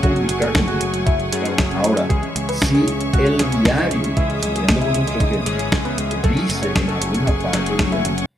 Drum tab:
HH |xxxxxxxxxxxxxxxx|xxxxxxxxxxxxxxxx|xxxxxxxxxxxxxxxx|xxxxxxxxxxxxxxxx|
SD |----o-------o---|----o-----o-o---|----o-------o---|----o-----o-o---|
BD |o---o---o---o---|o---o---o---o---|o---o---o---o---|o---o---o---o---|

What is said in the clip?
publicar o no. Claro. Ahora, si el diario, siguiendo con nuestro ejemplo, dice en alguna parte del diario,